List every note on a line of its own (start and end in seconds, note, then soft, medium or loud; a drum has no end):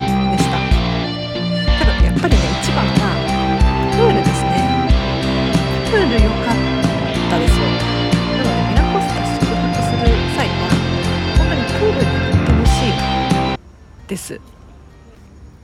0.00 0.70 G3 medium
0.00 0.70 C4 medium
0.00 0.70 E4 medium
0.00 0.70 C5 medium
0.00 0.74 G5 loud
0.06 0.34 C2 medium
0.06 0.35 C3 medium
0.06 0.36 G3 medium
0.06 closed hi-hat medium
0.38 0.66 C2 medium
0.38 0.68 C3 medium
0.38 0.69 G3 medium
0.38 0.69 C4 loud
0.38 snare loud
0.38 closed hi-hat loud
0.38 tambourine medium
0.69 0.98 A#1 medium
0.69 1.01 A#2 medium
0.69 1.01 F3 medium
0.69 2.30 A#3 medium
0.69 1.01 A#3 loud
0.69 2.30 D4 medium
0.69 2.29 F4 medium
0.69 2.30 D5 medium
0.69 1.04 E5 medium
0.69 kick medium
0.69 closed hi-hat medium
1.03 1.32 A#2 medium
1.03 1.32 F3 medium
1.03 1.96 D5 medium
1.35 1.64 A#2 medium
1.35 1.64 F3 medium
1.68 1.98 A#2 medium
1.68 1.98 F3 medium
1.68 1.98 A#3 loud
1.68 kick medium
1.84 kick medium
2.00 2.29 A#2 medium
2.00 2.29 F3 medium
2.00 kick medium
2.16 snare medium
2.31 2.56 C2 medium
2.31 4.87 C3 medium
2.31 2.63 C3 medium
2.31 2.63 G3 loud
2.31 4.88 G3 medium
2.31 2.64 C4 medium
2.31 4.87 C4 medium
2.31 4.88 C4 medium
2.31 4.87 E4 medium
2.31 2.64 E4 loud
2.31 4.87 G4 medium
2.31 2.65 G4 medium
2.31 2.63 E5 medium
2.31 4.87 E5 medium
2.31 kick loud
2.31 crash loud
2.31 tambourine soft
2.63 2.88 C2 medium
2.63 2.95 C3 medium
2.63 2.95 G3 medium
2.63 2.96 C4 medium
2.63 2.96 E4 medium
2.63 2.97 G4 medium
2.63 3.31 E5 medium
2.63 ride medium
2.63 tambourine soft
2.95 3.20 C2 medium
2.95 3.27 C3 medium
2.95 3.27 G3 medium
2.95 3.28 C4 medium
2.95 3.28 E4 medium
2.95 3.29 G4 medium
2.95 snare loud
2.95 ride medium
2.95 tambourine loud
3.27 3.52 C2 medium
3.27 3.59 C3 medium
3.27 3.59 G3 medium
3.27 3.60 C4 medium
3.27 3.60 E4 medium
3.27 3.61 G4 medium
3.27 3.58 G5 medium
3.27 ride medium
3.27 tambourine medium
3.58 3.85 C2 medium
3.58 3.91 C3 medium
3.58 3.91 G3 medium
3.58 3.92 C4 medium
3.58 3.92 E4 loud
3.58 3.93 G4 medium
3.58 3.89 A5 loud
3.58 kick loud
3.58 ride medium
3.58 tambourine medium
3.89 4.17 C2 medium
3.89 4.23 C3 medium
3.89 4.24 G3 medium
3.89 4.24 C4 medium
3.89 4.25 E4 medium
3.89 4.22 G5 loud
3.89 ride medium
3.89 tambourine medium
3.94 4.25 G4 loud
4.23 4.49 C2 medium
4.23 4.55 C3 medium
4.23 4.56 G3 medium
4.23 4.56 C4 medium
4.23 4.57 E4 medium
4.23 4.57 G4 loud
4.23 4.91 G5 medium
4.23 snare loud
4.23 ride loud
4.23 tambourine medium
4.57 4.81 E2 medium
4.57 4.88 C3 medium
4.57 4.88 G3 medium
4.57 4.89 C4 medium
4.57 4.89 E4 medium
4.57 4.90 G4 medium
4.57 ride medium
4.57 tambourine medium
4.87 5.13 C2 medium
4.87 7.13 C3 medium
4.87 5.20 C3 medium
4.87 5.21 G3 medium
4.87 7.14 G3 medium
4.87 5.21 C4 loud
4.87 5.22 E4 loud
4.87 5.12 F4 medium
4.87 5.22 G4 loud
4.87 5.11 G#4 medium
4.87 5.11 C#5 medium
4.87 5.51 E5 medium
4.87 5.11 F5 medium
4.87 kick loud
4.87 ride medium
4.87 tambourine soft
4.91 7.14 C4 medium
5.12 7.14 E4 medium
5.12 7.14 G4 medium
5.12 7.14 C5 medium
5.12 7.14 E5 medium
5.21 5.46 C2 medium
5.21 5.52 C3 medium
5.21 5.53 G3 medium
5.21 5.53 C4 medium
5.21 5.54 E4 medium
5.21 5.54 G4 medium
5.21 ride medium
5.21 tambourine soft
5.53 5.78 C2 medium
5.53 5.84 C3 medium
5.53 5.84 G3 medium
5.53 5.85 C4 medium
5.53 5.85 E4 medium
5.53 5.86 G4 medium
5.53 7.11 E5 medium
5.53 snare loud
5.53 ride medium
5.53 tambourine loud
5.85 6.10 C2 medium
5.85 6.17 C3 medium
5.85 6.18 G3 medium
5.85 6.18 C4 medium
5.85 6.19 E4 medium
5.85 6.19 G4 medium
5.85 ride medium
5.85 tambourine medium
6.18 6.42 C2 medium
6.18 6.49 C3 medium
6.18 6.50 G3 medium
6.18 6.50 C4 medium
6.18 6.50 E4 medium
6.18 6.51 G4 loud
6.18 kick loud
6.18 ride medium
6.18 tambourine medium
6.50 6.74 C2 medium
6.50 6.81 C3 medium
6.50 6.81 G3 medium
6.50 6.82 C4 medium
6.50 6.82 E4 loud
6.50 6.82 G4 medium
6.50 ride medium
6.50 tambourine medium
6.82 7.07 A1 medium
6.82 7.13 C3 medium
6.82 7.13 G3 medium
6.82 7.13 C4 loud
6.82 7.14 E4 loud
6.82 7.14 G4 medium
6.82 snare loud
6.82 ride medium
6.82 tambourine medium
7.14 7.39 A#1 loud
7.14 7.46 A#2 loud
7.14 9.72 A#2 medium
7.14 7.47 F3 loud
7.14 9.72 F3 medium
7.14 7.47 A#3 loud
7.14 9.73 A#3 loud
7.14 10.03 D4 medium
7.14 7.47 D4 medium
7.14 10.03 F4 medium
7.14 7.48 F4 loud
7.14 10.03 A#4 medium
7.14 10.03 F5 medium
7.14 ride medium
7.14 tambourine medium
7.47 7.72 A#1 medium
7.47 7.77 A#2 loud
7.47 7.79 F3 loud
7.47 7.78 A#3 medium
7.47 7.79 D4 loud
7.47 7.80 F4 loud
7.47 7.79 D5 loud
7.47 kick medium
7.47 ride medium
7.47 tambourine soft
7.79 8.04 A#1 medium
7.79 8.10 A#2 medium
7.79 8.11 F3 medium
7.79 8.11 A#3 medium
7.79 8.11 D4 medium
7.79 8.13 F4 loud
7.79 8.41 D5 medium
7.79 ride medium
7.79 tambourine soft
8.11 8.36 A#1 medium
8.11 8.42 A#2 medium
8.11 8.44 F3 medium
8.11 8.43 A#3 medium
8.11 8.44 D4 loud
8.11 8.45 F4 medium
8.11 snare loud
8.11 ride loud
8.11 tambourine loud
8.43 8.68 A#1 medium
8.43 8.75 A#2 medium
8.43 8.75 F3 medium
8.43 8.76 A#3 medium
8.43 8.76 D4 medium
8.43 8.76 F4 medium
8.43 8.79 F5 medium
8.43 ride medium
8.43 tambourine medium
8.76 9.01 A#1 medium
8.76 9.07 A#2 medium
8.76 9.07 F3 loud
8.76 9.08 A#3 medium
8.76 9.08 D4 loud
8.76 9.09 F4 loud
8.76 9.08 G5 loud
8.76 kick loud
8.76 ride medium
8.76 tambourine medium
9.08 9.33 A#1 medium
9.08 9.40 A#2 medium
9.08 9.40 F3 medium
9.08 9.40 A#3 medium
9.08 9.41 D4 medium
9.08 9.41 F4 medium
9.08 ride medium
9.08 tambourine medium
9.12 9.43 F5 loud
9.40 9.65 A#1 loud
9.40 9.71 A#2 medium
9.40 9.72 F3 loud
9.40 9.72 A#3 medium
9.40 9.73 D4 medium
9.40 9.73 F4 medium
9.40 10.04 F5 loud
9.40 snare loud
9.40 ride medium
9.40 tambourine medium
9.72 9.98 G1 medium
9.72 10.04 A#2 medium
9.72 10.04 F3 medium
9.72 10.04 A#3 medium
9.72 10.04 D4 medium
9.72 10.05 F4 loud
9.72 ride medium
9.72 tambourine medium
10.05 10.30 F1 medium
10.05 12.63 F2 medium
10.05 10.37 F2 loud
10.05 10.37 C3 loud
10.05 12.64 C3 medium
10.05 10.38 F3 loud
10.05 12.64 F3 loud
10.05 10.38 A3 medium
10.05 12.63 C4 medium
10.05 10.39 C4 loud
10.05 12.63 F4 medium
10.05 10.39 F4 loud
10.05 12.63 A4 medium
10.05 10.71 C5 loud
10.05 12.63 F5 medium
10.05 kick loud
10.05 ride medium
10.05 tambourine soft
10.38 10.62 F1 medium
10.38 10.69 F2 medium
10.38 10.70 C3 medium
10.38 10.70 F3 medium
10.38 10.70 A3 medium
10.38 10.71 C4 medium
10.38 10.71 F4 medium
10.38 ride medium
10.38 tambourine soft
10.70 10.94 F1 medium
10.70 11.02 F2 medium
10.70 11.02 C3 medium
10.70 11.03 F3 medium
10.70 11.03 A3 medium
10.70 11.04 C4 medium
10.70 11.04 F4 medium
10.70 12.29 C5 medium
10.70 snare loud
10.70 ride loud
10.70 tambourine loud
11.03 11.27 F1 medium
11.03 11.34 F2 medium
11.03 11.34 C3 medium
11.03 11.35 F3 medium
11.03 11.35 A3 medium
11.03 11.36 C4 medium
11.03 11.36 F4 medium
11.03 ride medium
11.03 tambourine medium
11.35 11.60 F1 medium
11.35 11.67 F2 medium
11.35 11.67 C3 loud
11.35 11.68 F3 medium
11.35 11.68 A3 medium
11.35 11.69 C4 medium
11.35 11.69 F4 medium
11.35 kick loud
11.35 ride loud
11.35 tambourine medium
11.67 11.92 F1 medium
11.67 11.99 F2 medium
11.67 11.99 C3 medium
11.67 12.00 F3 medium
11.67 12.00 A3 medium
11.67 12.01 C4 loud
11.67 12.01 F4 medium
11.67 ride medium
11.67 tambourine medium
12.00 12.25 F1 medium
12.00 12.31 F2 medium
12.00 12.31 C3 medium
12.00 12.32 F3 medium
12.00 12.32 A3 medium
12.00 12.34 C4 medium
12.00 12.33 F4 medium
12.00 high tom medium
12.00 tambourine medium
12.32 12.57 D2 medium
12.32 12.63 F2 medium
12.32 12.63 C3 medium
12.32 12.63 F3 medium
12.32 12.64 A3 medium
12.32 12.65 C4 medium
12.32 12.64 F4 medium
12.32 mid tom medium
12.32 tambourine medium
12.50 floor tom medium
12.65 12.89 C2 medium
12.65 13.56 C3 medium
12.65 12.97 C3 loud
12.65 12.98 G3 loud
12.65 13.56 G3 medium
12.65 13.56 C4 medium
12.65 12.98 C4 medium
12.65 13.56 C4 medium
12.65 13.56 E4 medium
12.65 12.99 E4 loud
12.65 13.56 G4 medium
12.65 13.56 E5 medium
12.65 12.96 G5 medium
12.65 kick loud
12.65 crash loud
12.65 tambourine soft
12.98 13.22 C2 medium
12.98 13.30 C3 medium
12.98 13.30 G3 medium
12.98 13.31 C4 medium
12.98 13.31 E4 loud
12.98 13.56 G5 medium
12.98 ride medium
12.98 tambourine soft
13.30 13.54 C2 medium
13.30 13.56 C3 medium
13.30 13.56 G3 medium
13.30 13.56 C4 medium
13.30 13.56 E4 medium
13.30 snare loud
13.30 ride medium
13.30 tambourine medium